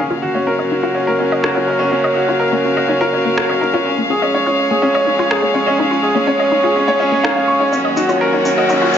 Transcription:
0.00 double bass section F#2, string quartet C#3 F#3 A#3 F5, grand piano C#4
0.10 synth arpeggio sound F4
0.22 grand piano F#4
0.35 synth arpeggio sound A#3, grand piano C#4
0.47 synth arpeggio sound C#4, grand piano A#4
0.59 grand piano C#4, synth arpeggio sound D#5
0.72 synth arpeggio sound D#4
0.83 synth arpeggio sound F4, grand piano F#4
0.95 grand piano C#4
1.07 synth arpeggio sound A#3, grand piano A#4
1.19 grand piano C#4, synth arpeggio sound C#4
1.32 synth arpeggio sound D#5
1.43 synth arpeggio sound D#4, grand piano F#4, cross-stick
1.55 grand piano C#4, synth arpeggio sound F4
1.68 grand piano A#4
1.79 synth arpeggio sound A#3, grand piano C#4
1.92 grand piano C#4, synth arpeggio sound C#4
2.04 synth arpeggio sound D#5
2.16 synth arpeggio sound D#4, grand piano F#4
2.28 grand piano C#4, synth arpeggio sound F4
2.39 grand piano A#4
2.52 synth arpeggio sound A#3, grand piano C#4
2.65 synth arpeggio sound C#4
2.76 grand piano F#4, synth arpeggio sound D#5
2.88 grand piano C#4, synth arpeggio sound D#4
3.01 synth arpeggio sound F4, grand piano A#4
3.13 grand piano C#4
3.26 synth arpeggio sound A#3
3.37 synth arpeggio sound C#4, grand piano F#4, cross-stick
3.49 grand piano C#4, synth arpeggio sound D#5
3.61 synth arpeggio sound D#4, grand piano A#4
3.74 grand piano C#4, synth arpeggio sound F4
3.85 double bass section F2, string quartet G#3 C#4, grand piano C#4
3.98 synth arpeggio sound A#3
4.10 synth arpeggio sound C#4, grand piano G#4
4.22 grand piano C#4, synth arpeggio sound D#5
4.34 synth arpeggio sound D#4, grand piano C#5
4.46 grand piano C#4, synth arpeggio sound F4
4.70 synth arpeggio sound A#3, grand piano G#4
4.82 grand piano C#4, synth arpeggio sound C#4
4.94 grand piano C#5, synth arpeggio sound D#5
5.06 grand piano C#4, synth arpeggio sound D#4
5.19 synth arpeggio sound F4
5.30 grand piano G#4, cross-stick
5.42 synth arpeggio sound A#3, grand piano C#4
5.54 synth arpeggio sound C#4, grand piano C#5
5.66 grand piano C#4, synth arpeggio sound D#5
5.78 grand piano C#4, synth arpeggio sound D#4
5.91 synth arpeggio sound F4
6.03 grand piano G#4
6.15 synth arpeggio sound A#3, grand piano C#4
6.27 synth arpeggio sound C#4, grand piano C#5
6.39 grand piano C#4, synth arpeggio sound D#5
6.52 synth arpeggio sound D#4
6.64 synth arpeggio sound F4, grand piano G#4
6.76 grand piano C#4
6.88 synth arpeggio sound A#3, grand piano C#5
7.00 grand piano C#4, synth arpeggio sound D#5
7.12 synth arpeggio sound A#3
7.24 synth arpeggio sound D#4, grand piano F5, cross-stick
7.36 synth arpeggio sound C#4, grand piano F5
7.48 grand piano C#6
7.60 synth arpeggio sound D#4, grand piano C#5
7.72 double bass section D#2, string quartet D#3 F#3 A#3 F#4, grand piano C#4, synth arpeggio sound C#4, riser, shaker
7.85 synth arpeggio sound D#5
7.97 synth arpeggio sound D#4, grand piano F#4, shaker
8.08 grand piano C#4, synth arpeggio sound F4, shaker
8.21 grand piano A#4
8.33 grand piano C#4, synth arpeggio sound D#4
8.45 synth arpeggio sound C#4, shaker
8.57 grand piano F#4, synth arpeggio sound D#5
8.69 grand piano C#4, synth arpeggio sound D#4, shaker
8.81 synth arpeggio sound F4, grand piano F#4
8.94 grand piano C#4, shaker

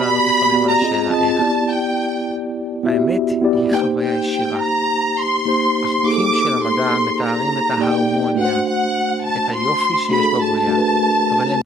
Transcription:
Already playing: tine electric piano B3 F#4 G4 D5, violin section B5
0.52 tine electric piano B3 F#4 G4 D5
0.69 violin section A#5
0.82 tine electric piano C4 F4 G#4 D#5
1.10 tine electric piano C4 F4 G#4 D#5, violin section A5
1.39 tine electric piano B3 E4 G4 D5
1.71 violin section G5
2.83 tine electric piano B3 E4 F#4 E5
2.92 tine electric piano G4
3.42 tine electric piano B3 E4 G4 D5
3.71 tine electric piano A#3 D#4 G4 B4, violin section G5
3.80 tine electric piano C5
4.02 violin section G5
4.61 violin section A#5
5.19 violin section C6
5.45 tine electric piano A#3 D#4 G4 C5
6.03 tine electric piano A#3 D#4 G4 G#4, violin section D6
6.13 tine electric piano A4
6.64 violin section C6
7.23 violin section A#5
7.78 tine electric piano A#3 D#4 G4 D5, violin section G5
8.35 tine electric piano A3 D4 F#4 B4
8.39 violin section F#5
8.45 tine electric piano C5
8.68 violin section F#5
9.25 violin section A5
9.56 violin section C6
10.09 tine electric piano A3 D4 F#4 G#4
10.13 violin section B5
10.19 tine electric piano A4
10.42 violin section A5
10.67 tine electric piano A3 D4 F#4 A#4
10.77 tine electric piano B4

